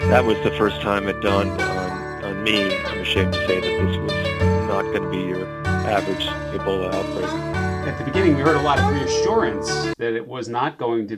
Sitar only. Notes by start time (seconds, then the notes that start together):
0.01 A4
0.34 D5
0.66 D5
0.97 D5
1.27 E4
1.59 F#4
2.22 D5
2.56 D5
2.69 C#5
2.85 A4
3.16 D5
3.32 D5
3.48 C#5
3.62 A4
4.08 D5
4.24 C#5
4.39 A4 D5
4.71 D5
5.34 D5
5.65 F#4
5.97 D4
6.29 D5
6.60 D5
6.92 D4
7.23 E4
7.54 F#4
7.83 D5
8.15 E4
8.45 F#4
8.76 A4
9.06 D5
9.67 F#4
9.83 E4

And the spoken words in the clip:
That was the first time it dawned on, on me, I'm ashamed to say, that this was not going to be your average Ebola outbreak. At the beginning, we heard a lot of reassurance that it was not going to